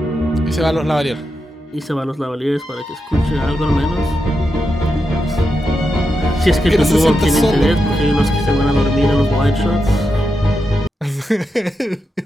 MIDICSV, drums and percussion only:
0, 0, Header, 1, 2, 480
1, 0, Start_track
1, 0, Key_signature, -6, "minor"
1, 0, Tempo, 560748
1, 764, Time_signature, 4, 2, 24, 8
1, 9308, End_track
2, 0, Start_track
2, 0, Title_t, "Taiko and cinematic ensemble drums"
2, 2682, Note_on_c, 9, 41, 78
2, 2767, Note_off_c, 9, 41, 0
2, 3163, Note_on_c, 9, 41, 63
2, 3249, Note_off_c, 9, 41, 0
2, 3643, Note_on_c, 9, 41, 71
2, 3728, Note_off_c, 9, 41, 0
2, 4603, Note_on_c, 9, 41, 79
2, 4689, Note_off_c, 9, 41, 0
2, 5084, Note_on_c, 9, 41, 65
2, 5170, Note_off_c, 9, 41, 0
2, 5566, Note_on_c, 9, 41, 75
2, 5652, Note_off_c, 9, 41, 0
2, 6526, Note_on_c, 9, 41, 88
2, 6612, Note_off_c, 9, 41, 0
2, 7006, Note_on_c, 9, 41, 72
2, 7092, Note_off_c, 9, 41, 0
2, 7489, Note_on_c, 9, 41, 74
2, 7575, Note_off_c, 9, 41, 0
2, 8447, Note_on_c, 9, 41, 81
2, 8533, Note_off_c, 9, 41, 0
2, 8927, Note_on_c, 9, 41, 61
2, 9012, Note_off_c, 9, 41, 0
2, 9308, End_track
0, 0, End_of_file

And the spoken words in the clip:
Y se va a los lavalier. y se va a los lavaliers para que escuche algo al menos. Si es que Que tu no boom-up tiene solo. interés, porque hay unos que se van a dormir en los wide shots.